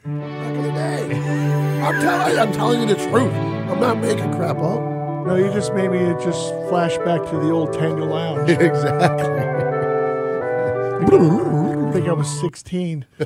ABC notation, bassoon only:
X:1
M:3/4
L:1/8
Q:1/4=174
K:D
V:1 name="Bassoon" clef=bass
z6 | z6 | z6 | z6 |
D,6 | B,,6 | E,6 | A,,6 |
D,6 | =C,6 | B,,3 z A,,2 | D,4- D, z |]